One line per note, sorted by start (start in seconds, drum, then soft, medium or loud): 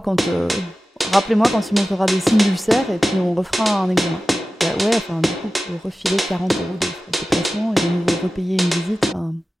0.18 kick loud
0.18 closed hi-hat medium
0.50 closed hi-hat medium
1.00 closed hi-hat medium
1.13 closed hi-hat medium
1.45 kick loud
1.45 closed hi-hat medium
1.76 closed hi-hat medium
2.08 closed hi-hat medium
2.27 kick medium
2.27 closed hi-hat medium
2.39 closed hi-hat medium
2.71 kick loud
2.71 closed hi-hat medium
3.03 kick loud
3.03 closed hi-hat medium
3.53 closed hi-hat medium
3.66 closed hi-hat medium
3.97 kick loud
3.97 closed hi-hat medium
4.29 kick medium
4.29 closed hi-hat medium
4.61 closed hi-hat medium
4.80 closed hi-hat medium
4.92 closed hi-hat medium
5.24 kick loud
5.24 closed hi-hat medium
5.55 closed hi-hat medium
6.06 closed hi-hat medium
6.19 closed hi-hat medium
6.50 kick loud
6.50 closed hi-hat medium
6.82 closed hi-hat medium
7.13 closed hi-hat medium
7.32 kick loud
7.32 closed hi-hat medium
7.45 closed hi-hat medium
7.77 kick loud
7.77 closed hi-hat medium
8.08 kick loud
8.08 closed hi-hat medium
8.59 closed hi-hat medium
8.71 closed hi-hat medium
9.03 kick loud
9.03 closed hi-hat medium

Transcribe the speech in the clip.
quand, rappelez-moi quand il montrera des signes d'ulcère, et puis on refera un examen. ouais, enfin du coup, pour refiler 40 euros de frais de déplacement et de nouveau repayer une visite, enfin,